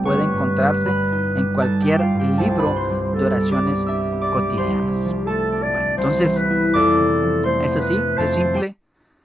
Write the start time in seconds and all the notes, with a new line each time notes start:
Already playing: G3 G4 G5
0.05 G1 B4 C#5 C#6
0.34 G2
0.60 G3
0.86 G2 B4 B5
1.12 D#4
1.38 G3
1.61 D#4 A4 A5
1.82 G4 G5
1.88 G3
2.00 F4 F5
2.14 G2
2.19 G4 G5
2.38 C2 A4 C5 A5
2.59 B4 B5
2.66 G2
2.76 C5 C6
2.90 G3
3.14 B3 A4
3.41 D4
3.50 G4 D5 D6
3.65 B3
3.86 D4 E5 E6
4.12 B3
4.21 D5 D6
4.35 G3
4.57 C2 C5 C6
4.82 C3
5.05 F3
5.26 A3 A4 A5
5.52 D4
5.63 D5
5.74 A3
5.98 C2 C5
6.24 E3
6.37 B4
6.50 B3 E4
6.74 F2 A4 D5 D6
6.99 C3
7.22 F3
7.44 A3 C5 C6
7.71 B3
7.80 B4
7.94 A3
8.17 F2 A4 C5 A5
8.44 F3
8.55 G4 G5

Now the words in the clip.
puede encontrarse en cualquier libro de oraciones cotidianas. Bueno, entonces, es así, es simple,